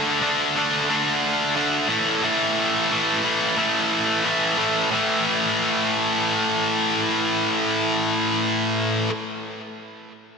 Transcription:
Already playing: D3 A3 D4
0.22 D3 A3 D4
0.56 D3 A3 D4
0.89 D3 A3 D4
1.56 D3 A3 D4
1.89 A2 E3 A3
2.23 A2 E3 A3
2.91 A2 E3 A3
3.24 A2 E3 A3
3.57 A2 E3 A3
4.24 A2 E3 A3
4.58 A2 E3 A3
4.91 A2 E3 A3

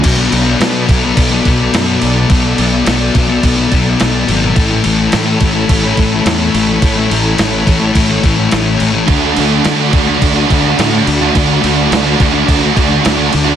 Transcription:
0.03 B1 B2 F#3 B3 A4 D5 B5, kick, crash
0.17 F#3 B3
0.31 B1 B2 F#3 B3, crash
0.60 B2 F#3, snare, crash
0.64 B3
0.89 B1 B2 F#3 B3, kick, crash
1.03 F#3 B3
1.17 B1, kick, crash
1.31 F#3 B3
1.45 B1 B2 F#3 B3, kick, crash
1.59 F#3 B3
1.73 F#2 B2 F#3 B3, snare, crash
2.01 B1 B2 F#3 B3, crash
2.16 F#3 B3
2.29 B1 B2 F#3 B3 A5, kick, crash
2.44 F#3 B3
2.58 B1 B2 F#3 B3, crash
2.85 B1 B2 F#3 B3, snare, crash
3.15 B1 B2 F#3 B3, kick, crash
3.28 F#3 B3
3.43 B1, kick, crash
3.57 F#3 B3
3.70 B1 B2 F#3 B3, kick, crash
3.87 F#3 B3
3.99 B1 B2 F#3 B3, snare, crash
4.28 G#1 B2 F#3 B3, crash
4.43 F#3 B3
4.56 A1 A2 E3 A3 C#5 B5, kick, crash
4.71 E3 A3
4.83 A1 A2 E3 A3, crash
5.12 A2 E3 A3, snare, crash
5.40 A1 A2 E3 A3, kick, crash
5.54 E3 A3
5.69 A1, kick, crash
5.82 E3 A3
5.96 A1 A2 E3 A3, kick, crash
6.11 E3 A3
6.25 E2 A2 E3 A3, snare, crash
6.54 A1 A2 E3 A3, crash
6.68 E3 A3
6.82 A1 A2 E3 A3, kick, crash
6.96 E3 A3
7.11 A1 A2 E3 A3, crash
7.37 A1 A2 E3 A3, snare, crash
7.66 A1 A2 E3 A3, kick, crash
7.79 E3 A3
7.95 A1, kick, crash
8.07 E3 A3
8.22 A1 A2 E3 A3, kick, crash
8.35 E3 A3
8.50 A1 A2 E3 A3, snare, crash
8.78 A1 A2 E3 A3, crash
8.93 E3 A3
9.07 D2 D3 A3 D4 F#4 D5 B5, kick, crash
9.22 A3 D4
9.36 D2 D3 A3 D4 F#4, crash
9.64 D3 A3 D4, snare, crash
9.68 F#4
9.79 A3 D4 F#4
9.92 D2 D3 A3 D4, kick, crash
9.96 F#4
10.06 A3 D4 F#4
10.22 D2, kick, crash
10.34 A3 D4 F#4
10.49 D2 D3 A3 D4 F#4, kick, crash
10.64 A3 D4
10.78 A2 D3 A3 D4 F#4, snare, crash
10.93 A3 D4 F#4
11.07 D2 D3 A3 D4, muted overdriven electric guitar stroke, crash
11.21 A3 D4 F#4
11.34 D2 D3 A3 D4, kick, crash
11.39 F#4
11.48 A3 D4
11.62 D2 D3 A3 D4, crash
11.66 F#4
11.91 D2 D3 A3 D4, snare, crash
11.95 F#4
12.05 A3 D4 F#4
12.19 D2 D3 A3 D4 F#4, kick, crash
12.33 A3 D4 F#4
12.48 D2, kick, crash
12.60 D4 F#4
12.65 A3
12.77 D2 D3 A3 D4 F#4, kick, crash
12.90 A3 D4
13.04 D2 D3 A3 D4 F#4, snare, crash
13.16 A3 D4 F#4
13.32 D2 D3 A3 D4, muted overdriven electric guitar stroke, crash
13.44 D4 F#4
13.50 A3

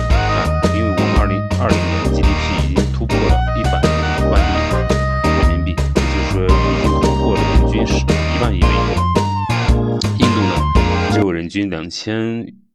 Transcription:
Already playing: D#5
0.10 G#1 D#3 G#3 C4 D#4 F#5, kick, closed hi-hat
0.29 D#5
0.45 D#2 D#5, muted overdriven electric guitar stroke, closed hi-hat
0.63 F2, muted overdriven electric guitar stroke, snare, closed hi-hat
0.97 G#2 D#3 F#3 G#3 C4 D#4 F#4, closed hi-hat
1.16 G#2, muted overdriven electric guitar stroke, kick, closed hi-hat
1.51 F#2, muted overdriven electric guitar stroke, snare, closed hi-hat
1.69 F2 D#3 G#3 C4 D#4, snare, closed hi-hat
2.04 C2 G3 A#3 C#4 D#4 G4, muted overdriven electric guitar stroke, closed hi-hat
2.23 D#1 D#3 G3 A#3 D#4, kick, closed hi-hat
2.58 C#2, muted overdriven electric guitar stroke, snare, closed hi-hat
2.76 C2, muted overdriven electric guitar stroke, snare, closed hi-hat
3.10 G#1 D#3 G3 A#3 C#4 D#4 G4, closed hi-hat
3.29 A#1 F#5, muted overdriven electric guitar stroke, kick, closed hi-hat
3.49 D#5
3.64 C2 F#5, muted overdriven electric guitar stroke, snare, closed hi-hat
3.83 D#2 D#3 G3 A#3 D#4 D#5, snare, closed hi-hat
4.02 F#5
4.17 C2 G3 A#3 C#4 D#4 G4 D#5, muted overdriven electric guitar stroke, closed hi-hat
4.36 D#1 D#3 G3 A#3 D#4 F#5, kick, closed hi-hat
4.55 D#5
4.70 A#1 G4 C5 D#5, muted overdriven electric guitar stroke, closed hi-hat
4.89 C2, muted overdriven electric guitar stroke, snare, closed hi-hat
5.24 D#2 D#3 G3 A#3 C#4 D#4 G4, closed hi-hat
5.42 D#2, muted overdriven electric guitar stroke, kick, closed hi-hat
5.77 C#2, muted overdriven electric guitar stroke, snare, closed hi-hat
5.96 C2 D#3 G3 A#3 D#4, snare, closed hi-hat
6.30 G1, muted overdriven electric guitar stroke, closed hi-hat
6.49 A#1 D#3 G3 A#3 C#4 D#4 G4 C6, kick, closed hi-hat
6.84 C#2 C6, muted overdriven electric guitar stroke, snare, closed hi-hat
7.02 C2 A#5, muted overdriven electric guitar stroke, snare, closed hi-hat
7.36 G#1 D#3 G3 A#3 D#4, closed hi-hat
7.55 A#1, muted overdriven electric guitar stroke, kick, closed hi-hat
7.90 C2, muted overdriven electric guitar stroke, closed hi-hat
8.08 D#2 D#3 G3 A#3 D#4, snare, closed hi-hat
8.43 C2, muted overdriven electric guitar stroke, closed hi-hat
8.61 A#1 F3 G#3 A#3 D4 F4 G#4 C6, kick, closed hi-hat
8.96 F2 C6, muted overdriven electric guitar stroke, closed hi-hat
9.15 G2 A#5, muted overdriven electric guitar stroke, snare, closed hi-hat
9.49 A#2 F3 A#3 D4 F4, closed hi-hat
9.68 A#2 G#3 A#3 D4 F4 G#4, muted overdriven electric guitar stroke, kick, closed hi-hat
10.03 G#2, muted overdriven electric guitar stroke, snare, closed hi-hat
10.21 G2 F3 A#3 D4 F4 C6, snare, closed hi-hat
10.42 A#5
10.56 D2 C6, muted overdriven electric guitar stroke, closed hi-hat
10.75 F2 F3 G#3 A#3 D4 F4 G#4 A#5, kick, closed hi-hat
10.95 G5
11.10 G#2 F5, muted overdriven electric guitar stroke, closed hi-hat

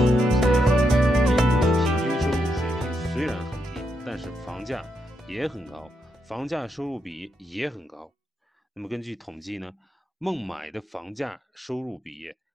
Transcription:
Already playing: B1 B2 F#3 A3 B3 D4 F#4 A4 B4
0.06 shaker
0.18 D4, shaker
0.30 B1, shaker
0.42 B1 B3 B4, cajon slap, shaker
0.54 shaker
0.66 B1 D4 D5, cajon bass, shaker
0.78 shaker
0.90 B1 B3 D5, cajon bass, cajon slap, shaker
1.02 shaker
1.14 B1 D4, shaker
1.26 B4, shaker
1.38 B1 A4, cajon slap, shaker
1.50 shaker
1.61 E2 E3 G3 E4 G4 A4 B4, cajon bass, shaker
1.74 shaker
1.85 G3 G4, shaker
1.98 shaker
2.10 E4, shaker
2.21 E2 G4, shaker
2.33 E2 B3, cajon slap, shaker
2.45 shaker
2.57 E2 E4 A4, cajon bass, shaker
2.69 shaker
2.81 E2 B3 B4, cajon bass, cajon slap, shaker
2.93 shaker
3.04 E2 E4, cajon bass, shaker
3.17 shaker
3.28 E2 G4, cajon slap, shaker
3.41 shaker
3.52 G1 D4, cajon bass, shaker
3.64 E4, shaker
3.76 A1 A2 C3 A3 C4 E4 A4 B4 E5, cajon bass, shaker
3.88 shaker
4.00 E4, shaker
4.12 A1, shaker
4.23 A1 C4 C5, cajon slap, shaker
4.35 shaker
4.47 A1 E4 E5, cajon bass, shaker
4.59 shaker
4.72 A1 C4 E5, cajon bass, cajon slap, shaker
4.83 shaker
4.95 A1 D4, shaker
5.07 E4 C5, shaker
5.19 A1 B4 D5, cajon slap, shaker
5.31 shaker
5.43 F#1 E4 E5, cajon bass, shaker
5.55 shaker
5.66 E1 E3 G3 B3 E4 F#4 B4 E5, shaker
5.78 shaker
5.90 E4, shaker
6.02 E1 F#4, shaker
6.14 E1 B3, cajon slap, shaker
6.26 shaker
6.38 E1 F#4, cajon bass, shaker
6.50 shaker
6.62 E1 B3, cajon bass, cajon slap, shaker
6.74 shaker
6.85 E1 F#4, cajon bass, shaker
6.98 shaker
7.09 E1 B4, cajon slap, shaker
7.22 cajon slap, shaker
7.33 F#1 F#4, cajon slap, shaker
7.45 cajon slap, shaker

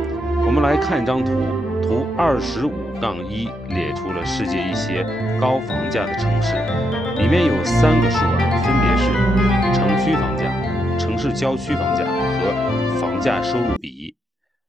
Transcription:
Already playing: E4 G4
0.16 D2 F4
0.41 A#4 F5
0.65 C2 E4 G4
0.90 E4 G4 C5 E5
1.15 G1 C4 G4
1.40 G4 C5 E5
1.65 F2 A3 A4
1.90 A4 C5 F5
2.16 A#1 C4 G4
2.41 A#3 G4 D5 G5
2.68 C2 G3 C5
2.94 G4 F5 G5
3.20 C2 C5
3.45 G4 D5 E5 G5
3.71 F1 F2 F4 F5
3.97 A5
4.09 A4 A5
4.21 C2 C4 G4 G5
4.47 F4 F5 A5
4.59 E4 E5
4.71 A1 A2 A3 D4 D5
4.96 C4 C5 F5
5.08 E4 E5
5.20 A1 A2 F4 F5
5.26 E4
5.33 F4
5.46 F5
5.68 D2 G3 D4 D5
5.95 F5
6.06 G4 G5
6.18 A1 A2 F3 F4 F5
6.43 E4 E5 F5
6.55 D4 D5
6.68 F1 F2 A3 C4 C5
6.92 A#3 A#4 D5
7.05 C4 C5
7.16 F1 F2 C4 D4 D5
7.43 D5
7.66 A#1 A#2 A#3 F4 F5
7.92 D5
8.02 A#4 A#5
8.14 F1 F2 A4 A5
8.39 G4 D5 G5
8.51 F4 F5
8.63 B1 B2 G#3 G#4 G#5
8.88 D5
9.00 C5 C6
9.14 B1 B2 G3 B4 B5
9.37 G#4 D5 G#5
9.49 G4 G5
9.62 C2 C3 F3 F4 F5
9.88 G4 F5 G5
10.13 C2 C3 G3 A4 A5
10.38 G4 E5 G5
10.64 F1 F2 A3 F4 F5
10.91 A5
11.17 C2 D2
11.41 C2 A5
11.67 F1 F2 A3 C4 F4 A4 F5 C6
11.93 A3 C4
12.06 A4 A5
12.18 C2 G4 G5
12.43 A3 C4 F4 F5
12.56 E4 E5
12.67 A1 A2 F3 D4 F4 D5
12.92 F3 C4 C5
13.05 E4 E5
13.18 A1 A2 F4 A4 F5
13.44 F3 C4
13.68 D2 D4 G4 D5 D6

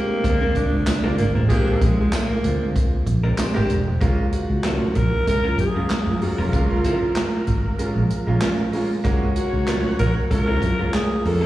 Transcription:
Already playing: G#3 A#3 C4 D4 G4
0.24 D2 G#3 C4 D4 A#4, kick, closed hi-hat
0.40 G#3 C4 D4 A#4
0.55 D4 F4, kick, closed hi-hat
0.71 C#2 D4 F4
0.86 D4 F4, snare, clap, closed hi-hat, tambourine
1.03 D2 G#3 C4 D4 F4 A#4
1.18 G#1 A#3, closed hi-hat
1.34 A1 G#3 C4 D4 G4 A#4
1.49 G#3 A#3 C4 D4 F4 G4 G#4, kick, closed hi-hat
1.81 A#1 G#3, kick, closed hi-hat
1.97 G#3 D4 F4
2.12 A#3 D4 F4, snare, clap, closed hi-hat, tambourine
2.30 muted fingered electric bass stroke
2.43 D2 G#3 C4 D4 F4, closed hi-hat
2.76 kick, closed hi-hat
3.06 A#1 D4 F4, kick, closed hi-hat
3.23 G#3 C4 D4 F4 A#4
3.38 G#3 C4 D4 G4 C5, snare, clap, closed hi-hat, tambourine
3.54 G#1 G#3 C4 D4 G4 A#4
3.70 E1, closed hi-hat
3.86 F1 D4 F4
4.01 F#1 G#3 A#3 C#4 F4, kick, closed hi-hat
4.32 F#4, closed hi-hat
4.49 C#2 C#4 F4
4.64 F#3 C#4 F4 A#4, snare, clap, closed hi-hat
4.81 muted fingered electric bass stroke
4.95 A#1 A#4, kick, closed hi-hat
5.12 C#4 D#4
5.26 C#2 F#3 G#3 A#3 C#4 G#4 A#4, kick, closed hi-hat
5.44 F#3 C#4 F4 A#4
5.58 F#2 G#4, kick, closed hi-hat
5.74 F#3 G#3 A#3 C#4 F4 A#4
5.90 snare, clap, closed hi-hat
6.07 F#2
6.21 G#3 A#3 C#4 F4 F#4, open hi-hat
6.38 F1 F#3 C#4 F4 A#4
6.52 F#1 G#3 A#3 C#4 F4, kick, closed hi-hat
6.84 F#3 C#4 F4 A#4, closed hi-hat
7.01 C#4 F4, muted fingered electric bass stroke
7.16 snare, clap, closed hi-hat
7.47 G#1, kick, closed hi-hat
7.64 C#4 F4
7.78 G#3 A#3 C#4 F4, closed hi-hat
7.95 A#1
8.10 closed hi-hat
8.26 A#1 G#3 A#3 C#4 F4
8.41 F#3 C#4 F4 A#4, snare, clap, closed hi-hat
8.73 G#3 A#3 C#4 F4, open hi-hat
9.04 F#1 G#3 A#3 C#4 F#4 A#4 C#5, kick, closed hi-hat
9.36 F#4, closed hi-hat
9.52 C#2 C#4 F4
9.67 F#3 C#4 F4 A#4, snare, clap, closed hi-hat
9.84 muted fingered electric bass stroke
9.99 A#1 A#4, kick, closed hi-hat
10.16 C#4 F4
10.30 C#2 G#3 A#3 C#4 F4 A#4, kick, closed hi-hat
10.47 F#3 C#4 F4 A#4
10.62 F#2, kick, closed hi-hat
10.78 F#3 G#3 A#3 C#4 F4 A#4
10.94 G#4, snare, clap, closed hi-hat
11.25 F2 G#3 A#3 C#4 F4 A4, open hi-hat
11.41 C#4 F4 A#4

